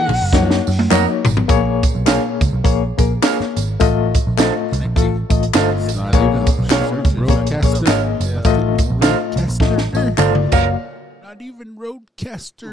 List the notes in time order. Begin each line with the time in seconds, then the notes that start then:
Already playing: A#3 D#4 F#4 G#4 F#5
0.09 A#1, ride
0.22 F#1
0.33 F#2 A#3 D#4 F#4 C#5, kick, snare
0.51 snare
0.67 F#2, tambourine
0.79 high tom
0.91 F2 A#3 C#4 D#4 F#4 A#4 C#5 D#5, clap, mid tom, tambourine
1.25 G#1, floor tom, tambourine
1.37 floor tom
1.48 A#1 A#2 A#3 G#4 C#5, kick, closed hi-hat, tambourine
1.83 kick, closed hi-hat, tambourine
1.95 B1
2.06 A#3 F4 G#4 C#5 F5, snare, clap, closed hi-hat, tambourine
2.41 C#2, kick, closed hi-hat, tambourine
2.53 B1
2.64 A#1 A#3 G#4 C#5, kick, closed hi-hat, tambourine
2.98 A#1 A#3 G#4 A#4, kick, closed hi-hat, tambourine
3.22 A#3 F4 G#4 C#5 F5, snare, clap, closed hi-hat, tambourine
3.40 muted picked electric bass stroke, snare
3.57 G#1, closed hi-hat, tambourine
3.80 A1 A2 A3 F4 D#5, kick, closed hi-hat, tambourine
4.14 kick, closed hi-hat, tambourine
4.27 A#1
4.38 A3 D#4 F4 A4 C5 D#5 F5, snare, clap, closed hi-hat, tambourine
4.72 C2, closed hi-hat, tambourine
4.84 A#1
4.96 A1 A3 F4 A4, kick, closed hi-hat, tambourine
5.30 A1 A3 F4 D#5, kick, closed hi-hat, tambourine
5.43 closed hi-hat
5.54 G1 A3 D#4 F4 A4 C5 D#5 F5, snare, clap, closed hi-hat, tambourine
5.88 A1, closed hi-hat, tambourine
6.13 A#1 A#2 A#3 G#4 C#5, kick, closed hi-hat, tambourine
6.47 kick, closed hi-hat, tambourine
6.59 B1
6.70 A#3 F4 G#4 C#5 F5, snare, clap, closed hi-hat, tambourine
7.05 C#2, kick, closed hi-hat, tambourine
7.17 B1
7.28 A#1 A#3 G#4 C#5, kick, closed hi-hat, tambourine
7.47 closed hi-hat
7.62 A#1 A#3 G#4 C#5, kick, closed hi-hat, tambourine
7.75 closed hi-hat
7.86 G#1 A#3 F4 G#4 C#5 D#5 F5, snare, clap, closed hi-hat, tambourine
8.20 F#1, closed hi-hat, tambourine
8.45 A1 A2 A3 F4 D#5, kick, closed hi-hat, tambourine
8.78 kick, closed hi-hat, tambourine
8.90 A#1
9.01 A3 D#4 F4 A4 C5 D#5 F5, snare, clap, closed hi-hat, tambourine
9.36 C2, closed hi-hat
9.48 A#1
9.60 A1 A3 F4 D#5, kick, snare
9.78 snare
9.93 A1 A3 F4 D#5, tambourine
10.17 G1 A3 D#4 F4 A4 C5 D5 F5, clap, mid tom, tambourine
10.35 mid tom
10.52 F#1 F#2 A#3 F4 F#4 A#4 C#5 F5, kick, crash, tambourine